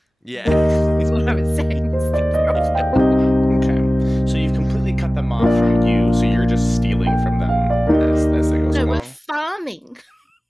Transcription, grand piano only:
0.45 1.67 D#3 soft
0.45 2.89 A#3 soft
0.45 2.91 D#4 soft
0.49 2.92 G4 soft
0.49 1.71 D#5 medium
1.93 2.12 C5 soft
2.14 2.33 D5 soft
2.34 2.53 D#5 medium
2.55 2.74 F5 soft
2.75 3.14 G5 soft
2.93 4.15 C3 soft
2.93 5.37 C4 soft
2.93 5.38 D#4 soft
2.97 5.39 G4 soft
2.97 5.40 D#5 medium
5.39 6.62 A#2 soft
5.39 7.84 A#3 soft
5.39 7.85 D4 soft
5.44 7.86 F4 soft
5.44 7.06 D5 medium
7.07 7.46 G5 soft
7.49 7.68 F5 soft
7.70 8.09 D5 soft
7.87 9.00 D#3 soft
7.87 9.00 A#3 soft
7.87 9.00 D#4 soft
7.91 9.00 G4 soft
7.91 9.00 D#5 medium

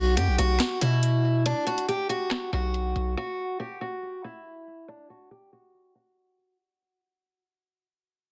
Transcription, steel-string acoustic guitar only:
0.00 0.14 F#4 loud
0.17 0.35 G4 medium
0.38 0.79 F#4 medium
0.82 1.42 E4 medium
1.46 1.64 D4 medium
1.67 1.85 F#4 medium
1.89 2.07 G4 medium
2.09 2.50 F#4 medium
2.53 3.13 F#4 medium
3.17 3.58 F#4 loud
3.60 3.78 G4 medium
3.81 4.22 F#4 medium
4.24 4.85 E4 medium
4.88 5.07 D4 loud
5.10 5.28 F#4 medium
5.31 5.49 G4 medium
5.53 5.93 F#4 medium
5.95 6.56 F#4 medium

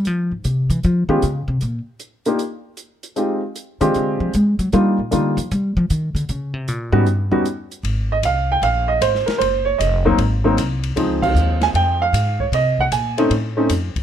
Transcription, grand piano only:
1.09 1.21 G#3 medium
1.09 1.21 B3 medium
1.09 1.21 C#4 medium
1.09 1.21 F4 medium
1.09 1.21 G4 medium
2.26 2.38 A#3 medium
2.26 2.38 D4 medium
2.26 2.38 D#4 medium
2.26 2.38 F4 medium
2.26 2.38 G4 medium
3.16 3.40 G#3 medium
3.16 3.40 C4 medium
3.16 3.40 D#4 medium
3.16 3.40 F4 medium
3.16 3.40 G4 medium
3.81 4.31 G#3 medium
3.81 4.31 C4 medium
3.81 4.31 D4 medium
3.81 4.31 F4 medium
3.81 4.31 G4 medium
4.73 4.96 G3 medium
4.73 4.96 A#3 medium
4.73 4.96 D4 medium
4.73 4.96 D#4 medium
4.73 4.96 F4 medium
5.11 5.34 G3 medium
5.11 5.35 A#3 medium
5.11 5.35 D4 medium
5.11 5.35 D#4 medium
5.11 5.35 F4 medium
6.92 7.05 G3 medium
6.92 7.05 B3 medium
6.92 7.05 C#4 medium
6.92 7.05 D#4 medium
6.92 7.05 F#4 medium
7.31 7.44 G3 medium
7.31 7.44 B3 medium
7.31 7.44 C#4 medium
7.31 7.44 D#4 medium
7.31 7.44 F#4 medium
8.12 8.17 D#5 medium
8.25 8.51 F5 loud
8.52 8.64 G5 medium
8.63 8.89 F5 loud
8.88 9.02 D#5 medium
9.02 9.26 C5 medium
9.26 9.40 A#4 medium
9.38 9.63 C5 medium
9.65 9.78 C#5 medium
9.78 10.15 D#5 medium
10.05 10.17 F#3 medium
10.05 10.17 A#3 medium
10.05 10.18 C4 medium
10.05 10.18 D#4 medium
10.44 10.56 F#3 medium
10.44 10.57 A#3 medium
10.44 10.56 C4 medium
10.44 10.57 D#4 medium
10.96 12.06 F3 medium
10.96 12.06 G#3 medium
10.96 12.06 C4 medium
10.96 12.06 D#4 medium
11.22 11.63 F5 loud
11.63 11.68 G#5 loud
11.76 11.99 G5 medium
12.02 12.38 F5 loud
12.40 12.45 C#5 medium
12.54 12.80 D#5 medium
12.80 12.85 F#5 medium
12.92 13.29 G#5 medium
13.18 13.30 A3 medium
13.18 13.30 C4 medium
13.18 13.30 C#4 medium
13.18 13.30 D#4 medium
13.57 13.69 A3 medium
13.57 13.69 C4 medium
13.57 13.69 C#4 medium
13.57 13.69 D#4 medium

